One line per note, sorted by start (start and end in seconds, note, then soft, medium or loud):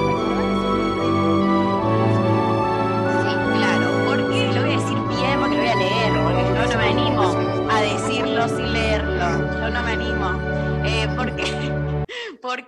0.00 1.76 G2 soft
0.00 0.16 E3 soft
0.00 1.62 G3 medium
0.00 0.16 B3 soft
0.00 0.17 E4 soft
0.00 1.62 E4 medium
0.00 1.67 E4 soft
0.00 0.99 F#4 soft
0.00 0.16 G4 soft
0.00 1.71 G4 soft
0.00 0.16 B4 soft
0.00 1.83 B4 soft
0.00 0.17 B5 soft
0.00 0.17 D6 medium
0.16 0.89 G1 medium
0.16 0.89 G2 soft
0.16 1.01 A3 soft
0.16 0.57 B3 soft
0.16 0.57 E4 soft
0.16 0.58 G4 soft
0.16 0.57 B4 soft
0.16 1.41 C#6 medium
0.16 1.01 E6 medium
0.58 0.99 B3 soft
0.58 0.98 E4 soft
0.58 0.99 G4 soft
0.58 0.98 B4 soft
0.98 1.72 G1 soft
0.98 1.71 G2 medium
0.98 1.81 G3 medium
0.98 1.39 B3 soft
0.98 1.40 E4 soft
0.98 1.80 E4 medium
0.98 1.40 G4 soft
0.98 1.40 B4 soft
0.98 1.83 D6 medium
1.41 1.81 B3 soft
1.41 1.80 E4 soft
1.41 1.81 G4 soft
1.41 1.81 B4 soft
1.41 1.82 B5 medium
1.64 5.03 A2 soft
1.68 5.05 E4 soft
1.73 5.07 G4 soft
1.77 2.53 A1 medium
1.77 2.53 A2 medium
1.77 5.03 G3 medium
1.77 2.21 A3 medium
1.77 5.04 C#4 medium
1.77 5.10 C#5 soft
1.77 3.42 A5 medium
1.81 3.47 F#3 medium
1.81 2.62 C#4 soft
1.81 2.21 E4 medium
1.81 2.22 G4 medium
1.81 2.22 C#5 soft
1.81 2.23 C#6 medium
2.22 2.63 A3 soft
2.22 2.63 E4 soft
2.22 2.62 G4 soft
2.22 2.62 C#5 soft
2.22 2.65 D6 medium
2.62 3.35 A1 medium
2.62 3.35 A2 medium
2.62 3.04 A3 soft
2.62 3.47 C#4 soft
2.62 3.04 E4 soft
2.62 3.03 G4 soft
2.62 3.03 C#5 soft
2.62 3.06 E6 medium
3.04 3.44 A3 soft
3.04 3.44 E4 soft
3.04 3.44 G4 soft
3.04 3.44 C#5 soft
3.04 4.26 F#6 medium
3.44 4.17 A1 medium
3.44 4.17 A2 medium
3.44 4.82 E3 medium
3.44 3.85 A3 soft
3.44 3.85 E4 soft
3.44 3.87 E4 medium
3.44 3.85 G4 soft
3.44 3.86 C#5 soft
3.44 4.67 C#6 medium
3.85 4.26 A3 soft
3.85 4.26 E4 soft
3.85 4.26 G4 soft
3.85 4.26 C#5 soft
4.26 4.98 A1 medium
4.26 4.99 A2 medium
4.26 4.67 A3 soft
4.26 4.67 E4 soft
4.26 4.67 F#4 soft
4.26 4.67 G4 soft
4.26 4.67 C#5 soft
4.26 4.69 E6 soft
4.68 5.08 A3 soft
4.68 5.10 E4 soft
4.68 5.08 E4 soft
4.68 5.09 G4 soft
4.68 5.09 C#5 soft
4.68 5.11 C#6 medium
4.91 6.71 B2 soft
4.95 6.63 D4 soft
5.00 6.68 F#4 soft
5.04 5.81 B2 medium
5.04 7.60 F#3 medium
5.04 5.51 F#3 soft
5.04 7.60 D4 medium
5.04 7.66 D5 soft
5.04 6.29 B5 medium
5.08 5.82 B1 soft
5.08 5.50 F#3 medium
5.08 5.64 D4 soft
5.08 5.50 D4 soft
5.08 5.50 F#4 soft
5.08 5.50 D5 soft
5.08 5.65 D6 medium
5.50 5.92 F#3 soft
5.50 5.90 G3 soft
5.50 5.92 D4 soft
5.50 5.91 F#4 soft
5.50 5.92 D5 soft
5.91 6.67 B1 soft
5.91 6.67 B2 soft
5.91 6.34 F#3 soft
5.91 6.35 A3 soft
5.91 6.78 D4 soft
5.91 6.34 D4 soft
5.91 6.33 F#4 soft
5.91 6.34 D5 soft
5.91 6.37 E6 medium
6.33 6.77 F#3 soft
6.33 6.78 B3 soft
6.33 6.77 D4 soft
6.33 6.77 F#4 soft
6.33 6.77 D5 soft
6.33 6.76 F#5 medium
6.33 7.65 D6 medium
6.60 7.46 A2 soft
6.65 7.62 D4 soft
6.69 7.64 F#4 soft
6.73 7.54 A2 soft
6.73 7.65 F#3 soft
6.73 7.67 F#4 soft
6.73 7.59 A4 soft
6.78 7.55 A1 soft
6.78 7.20 A3 soft
6.78 7.21 D4 soft
6.78 7.21 F#4 soft
6.78 7.21 A4 soft
6.78 7.21 A5 medium
7.22 7.63 A3 soft
7.22 7.65 D4 soft
7.22 7.65 F#4 soft
7.22 7.65 A4 soft
7.22 7.64 G5 medium
7.47 8.50 A2 soft
7.52 8.52 C#4 soft
7.56 8.54 G4 soft
7.61 8.54 A3 soft
7.61 8.08 A3 soft
7.61 8.50 A4 soft
7.65 8.44 A1 soft
7.65 8.44 A2 soft
7.65 8.39 G3 soft
7.65 8.08 C#4 soft
7.65 8.55 C#4 soft
7.65 8.39 C#4 soft
7.65 8.09 G4 soft
7.65 8.10 A4 soft
7.65 8.10 F#5 medium
7.65 8.57 E6 soft
8.08 8.54 A3 soft
8.08 8.54 C#4 soft
8.08 8.55 G4 soft
8.08 8.55 A4 soft
8.08 8.54 E5 medium
8.38 12.05 D3 soft
8.42 12.05 D4 soft
8.47 12.05 F#4 soft
8.51 9.38 D2 soft
8.51 9.39 D3 soft
8.51 12.05 A4 soft
8.55 11.89 F#3 soft
8.55 9.02 A3 soft
8.55 9.01 D4 soft
8.55 11.89 D4 soft
8.55 9.03 F#4 soft
8.55 9.03 A4 soft
8.55 11.77 D5 medium
8.55 11.81 F#6 soft
9.04 9.49 A3 soft
9.04 9.49 D4 soft
9.04 9.50 F#4 soft
9.04 9.50 A4 soft
9.50 10.31 D2 soft
9.50 10.31 D3 soft
9.50 9.95 A3 soft
9.50 9.95 D4 soft
9.50 9.96 F#4 soft
9.50 9.97 A4 soft
9.97 10.41 A3 soft
9.97 10.41 D4 soft
9.97 10.42 F#4 soft
9.97 10.42 A4 soft
10.42 11.23 D2 soft
10.42 11.23 D3 soft
10.42 10.87 A3 soft
10.42 10.87 D4 soft
10.42 10.87 F#4 soft
10.42 10.88 A4 soft
10.88 11.33 A3 soft
10.88 11.33 D4 soft
10.88 11.34 F#4 soft
10.88 11.33 A4 soft
11.34 12.05 D2 soft
11.34 12.05 D3 soft
11.34 11.80 A3 soft
11.34 11.80 D4 soft
11.34 11.81 F#4 soft
11.34 11.81 A4 soft
11.82 12.05 A3 soft
11.82 12.05 D4 soft
11.82 12.05 F#4 soft
11.82 12.05 A4 soft